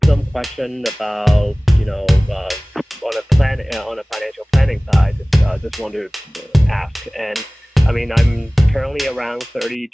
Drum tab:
HH |x-x-x-x-x-x-x-xx|x-x-x-x-x-x-x-xx|x-x-x-x-x-x-x-xx|
BD |o-----o-o-o-----|o-----o-o-o-----|o-----o-o-o-----|